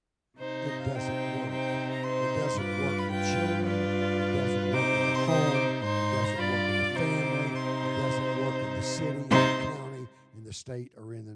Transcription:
0.39 C3 D#4 C5
0.67 D#5
0.80 F5
0.95 D#4 C5 G5
1.49 D#4 C5 G5
1.92 A#5
2.03 D#4 C5 C6
2.58 G2 F4 B4 D6
2.99 B5
3.10 F4 B4 G5
3.65 F4 B4 D5
4.73 C3 D#4 C5 D6
5.15 C6
5.27 D#4 C5 D#6
5.54 D6
5.83 G#2 D#4 C5 C6
6.24 A#5
6.38 G2 F4 D5 B5
6.67 D6
6.96 C3 D#4 C5 D6
7.54 D#4 C5 C6
9.31 C3 D#4 C5 C6

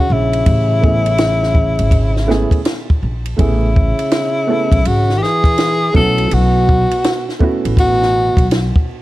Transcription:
Already playing: C#3 F#4
0.10 A#1 C#3 E4
0.33 ride
0.46 A1, kick, ride
0.81 A3 B3 C#4 E4 G#4, kick
1.06 ride
1.18 snare, hi-hat pedal, ride
1.43 snare
1.55 kick
1.79 G#1, ride
1.91 kick, ride
2.16 snare
2.27 A3 B3 C#4 E4 G#4, snare
2.51 kick, ride
2.65 snare, hi-hat pedal, ride
2.90 kick
3.03 A#1
3.25 ride
3.36 A1 C#3 A3 B3 C#4 E4 G#4, kick, ride
3.41 E4
3.76 kick
3.99 ride
4.11 snare, hi-hat pedal, ride
4.46 A3 B3 C#4 E4 A4
4.72 B1, kick, ride
4.84 G#1 C#3 F#4, ride
5.09 snare
5.16 D#3 G4
5.20 E3 G#4, snare
5.44 kick, ride
5.58 snare, hi-hat pedal, ride
5.93 B1 F#3 A3 B3 C#4 E4 F#4 A4, kick
6.18 ride
6.30 B1 B2 F#4, ride
6.69 kick
6.91 ride
7.04 snare, hi-hat pedal, ride
7.29 snare
7.39 A3 B3 C#4 E4 F#4, kick
7.65 A1, ride
7.77 B2 F#4, kick, ride
8.02 snare
8.37 B1, kick, ride
8.51 snare, hi-hat pedal, ride
8.76 kick

